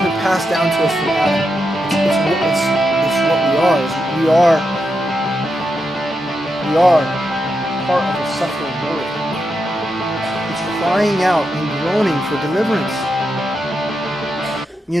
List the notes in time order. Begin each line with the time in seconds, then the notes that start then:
0.04 A2 E3 A3
0.20 A2 E3 A3
0.37 A2 E3 A3
0.56 A2 E3 A3 E4 E5
0.71 A2 E3 A3
0.89 A2 E3 A3 F#4 F#5
1.06 A2 E3 A3 E4 E5
1.24 G2 D3 G3 D4 D5
1.39 G2 D3 G3
1.57 G2 D3 G3
1.74 G2 D3 G3
1.91 G2 D3 G3 D4 D5
2.08 G2 D3 G3 E4 E5
2.25 G2 D3 G3 F#4 F#5
2.42 G2 D3 G3 E4 E5
2.57 C3 G3 C4
2.74 C3 G3 C4 E4 E5
2.92 C3 G3 C4
3.09 C3 G3 C4
3.25 C3 G3 C4
3.42 C3 G3 C4
3.58 C3 G3 C4
3.74 C3 G3 C4
3.91 C3 G3 C4
4.08 C3 G3 C4
4.42 C3 G3 C4
4.58 C3 G3 C4
4.75 C3 G3 C4
5.08 C3 G3 C4
5.25 C3 G3 C4
5.44 D3 A3 D4
5.61 D3 A3 D4
5.78 D3 A3 D4
5.95 D3 A3 D4
6.11 D3 A3 D4
6.28 D3 A3 D4
6.46 D3 A3 D4
6.62 C3 G3 C4
6.79 C3 G3 C4
6.96 C3 G3 C4
7.14 C3 G3 C4
7.31 C3 G3 C4
7.48 C3 G3 C4
7.64 C3 G3 C4
7.80 C3 G3 C4
7.98 C3 G3 C4
8.14 D3 A3 D4
8.32 D3 A3 D4
8.48 D3 A3 D4
8.65 D3 A3 D4
8.82 D3 A3 D4
8.98 D3 A3 D4
9.15 D3 A3 D4
9.32 A2 E3 A3
9.50 A2 E3 A3
9.66 A2 E3 A3
9.83 A2 E3 A3
10.01 A2 E3 A3
10.18 A2 E3 A3
10.36 A2 E3 A3
10.52 A2 E3 A3
10.68 A2 E3 A3
10.85 D3 A3 D4
11.03 D3 A3 D4
11.19 D3 A3 D4
11.36 D3 A3 D4
11.53 D3 A3 D4
11.69 D3 A3 D4
11.85 D3 A3 D4
12.01 C3 G3 C4
12.18 C3 G3 C4
12.35 C3 G3 C4
12.52 C3 G3 C4
12.69 C3 G3 C4
12.87 C3 G3 C4
13.03 C3 G3 C4
13.21 C3 G3 C4
13.37 C3 G3 C4
13.54 D3 A3 D4
13.72 D3 A3 D4
13.88 D3 A3 D4
14.05 D3 A3 D4
14.21 D3 A3 D4
14.39 D3 A3 D4
14.56 D3 A3 D4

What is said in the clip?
been passed down to us from Adam. It's, it's, what, it's, it's what we are. We are we are part of a suffering world that's crying out and groaning for deliverance. You